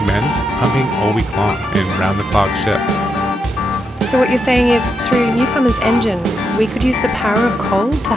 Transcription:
0.00 0.53 D2 medium
0.00 1.17 A#4 medium
0.07 kick loud
0.07 closed hi-hat medium
0.22 0.40 G3 medium
0.22 0.40 A#3 medium
0.22 0.40 D4 medium
0.22 0.40 G4 medium
0.35 kick medium
0.35 closed hi-hat medium
0.49 0.62 G3 medium
0.49 0.63 A#3 medium
0.49 0.63 D4 medium
0.49 0.63 G4 medium
0.63 0.75 D2 medium
0.63 0.82 G3 medium
0.63 0.82 A#3 medium
0.63 0.82 D4 medium
0.63 0.82 G4 medium
0.63 snare loud
0.63 closed hi-hat medium
0.77 0.90 D2 medium
0.90 1.04 D1 medium
0.90 1.09 G3 medium
0.90 1.10 A#3 medium
0.90 1.10 D4 medium
0.90 1.10 G4 medium
0.90 closed hi-hat medium
1.19 1.93 D1 medium
1.19 kick loud
1.19 closed hi-hat medium
1.33 1.52 G3 medium
1.33 1.52 A#3 medium
1.33 1.52 D4 medium
1.33 1.52 G4 loud
1.47 1.62 F5 loud
1.47 closed hi-hat medium
1.61 1.77 D5 medium
1.61 muted clean electric guitar stroke medium
1.75 1.91 C5 medium
1.75 snare loud
1.75 closed hi-hat medium
1.89 2.09 G3 medium
1.89 2.08 A#3 medium
1.89 2.08 D4 medium
1.89 2.08 G4 medium
1.89 2.04 F5 medium
2.03 2.77 D2 medium
2.03 2.19 D5 medium
2.03 closed hi-hat medium
2.20 2.33 C5 medium
2.32 3.41 G4 medium
2.32 kick loud
2.32 closed hi-hat medium
2.45 2.64 G3 medium
2.45 2.64 A#3 medium
2.45 2.64 D4 medium
2.45 2.64 G4 medium
2.60 closed hi-hat medium
2.72 2.86 G3 medium
2.72 2.86 A#3 medium
2.72 2.86 D4 medium
2.72 2.87 G4 medium
2.87 3.00 D2 medium
2.87 3.06 G3 medium
2.87 3.06 A#3 medium
2.87 3.06 D4 medium
2.87 3.06 G4 medium
2.87 snare loud
2.87 closed hi-hat medium
3.01 3.14 D2 medium
3.14 3.28 D1 medium
3.14 3.33 G3 medium
3.14 3.34 A#3 medium
3.14 3.34 D4 loud
3.14 3.34 G4 medium
3.14 closed hi-hat medium
3.44 4.18 D1 medium
3.44 kick loud
3.44 closed hi-hat medium
3.57 3.76 G3 medium
3.57 3.76 A#3 medium
3.57 3.76 D4 medium
3.57 3.76 G4 medium
3.72 closed hi-hat medium
3.85 muted clean electric guitar stroke soft
4.01 4.83 A5 loud
4.01 snare loud
4.01 closed hi-hat loud
4.14 4.33 G3 medium
4.14 4.33 A#3 medium
4.14 4.32 D4 medium
4.14 4.32 G4 medium
4.27 5.02 D2 medium
4.27 closed hi-hat medium
4.43 snare soft
4.56 kick loud
4.56 closed hi-hat loud
4.70 4.89 G3 medium
4.70 4.89 A#3 medium
4.70 4.89 D4 medium
4.70 4.88 G4 medium
4.84 5.12 G5 medium
4.84 kick medium
4.84 closed hi-hat medium
4.98 5.11 G3 medium
4.98 5.12 A#3 medium
4.98 5.12 D4 medium
4.98 5.12 G4 medium
5.12 5.24 D2 medium
5.12 5.30 G3 medium
5.12 5.31 A#3 medium
5.12 5.31 D4 medium
5.12 5.31 G4 medium
5.12 5.39 F5 medium
5.12 snare loud
5.12 closed hi-hat medium
5.26 5.39 D2 medium
5.40 5.52 D1 medium
5.40 5.58 G3 medium
5.40 5.59 A#3 medium
5.40 5.59 D4 medium
5.40 5.59 G4 medium
5.40 5.95 D5 loud
5.40 closed hi-hat medium
5.68 6.42 D1 medium
5.68 kick loud
5.68 closed hi-hat medium
5.82 6.01 G3 medium
5.82 6.01 A#3 medium
5.82 6.00 D4 medium
5.82 6.00 G4 medium
5.97 closed hi-hat medium
6.09 muted clean electric guitar stroke medium
6.25 snare loud
6.25 closed hi-hat medium
6.37 6.56 G3 medium
6.37 6.56 A#3 medium
6.37 6.56 D4 medium
6.37 6.56 G4 medium
6.52 7.26 D2 medium
6.52 closed hi-hat medium
6.67 snare soft
6.80 kick loud
6.80 closed hi-hat medium
6.93 7.12 G3 medium
6.93 7.12 A#3 medium
6.93 7.12 D4 medium
6.93 7.12 G4 medium
7.08 closed hi-hat medium
7.21 7.34 G3 medium
7.21 7.34 A#3 medium
7.21 7.34 D4 medium
7.21 7.35 G4 medium
7.35 7.48 D2 medium
7.35 7.54 G3 medium
7.35 7.54 A#3 medium
7.35 7.54 D4 medium
7.35 7.54 G4 medium
7.35 snare medium
7.35 closed hi-hat medium
7.49 7.62 D2 medium
7.63 7.76 D1 medium
7.63 7.82 G3 medium
7.63 7.82 A#3 medium
7.63 7.82 D4 medium
7.63 7.82 G4 medium
7.63 closed hi-hat medium
7.92 8.15 D1 medium
7.92 kick loud
7.92 closed hi-hat medium
7.92 shaker medium
8.05 8.15 A2 medium
8.05 8.15 D3 medium
8.05 8.15 A3 medium
8.05 8.15 F#4 medium

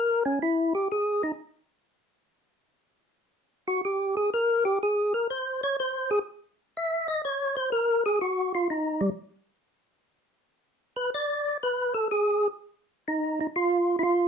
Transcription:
0.00 0.23 A#4 medium
0.25 0.39 C#4 medium
0.42 0.73 E4 medium
0.75 0.88 G4 medium
0.92 1.22 G#4 medium
1.23 1.32 D#4 medium
3.68 3.81 F#4 medium
3.85 4.15 G4 medium
4.17 4.30 G#4 medium
4.34 4.64 A#4 medium
4.65 4.79 G4 medium
4.83 5.13 G#4 medium
5.14 5.27 A#4 medium
5.30 5.61 C5 medium
5.63 5.76 C#5 loud
5.80 6.10 C5 medium
6.11 6.19 G#4 medium
6.77 7.07 E5 medium
7.08 7.22 D#5 medium
7.25 7.56 C#5 medium
7.57 7.70 C5 loud
7.72 8.04 A#4 medium
8.06 8.19 G#4 loud
8.21 8.52 F#4 medium
8.55 8.68 F4 medium
8.70 9.01 D#4 medium
9.01 9.10 G3 medium
10.96 11.10 B4 medium
11.14 11.58 D5 medium
11.63 11.93 B4 medium
11.94 12.08 A4 medium
12.11 12.48 G#4 medium
13.08 13.39 D#4 medium
13.41 13.47 D#4 medium
13.56 13.96 F4 medium
13.99 14.03 E4 medium
14.03 14.27 F4 medium

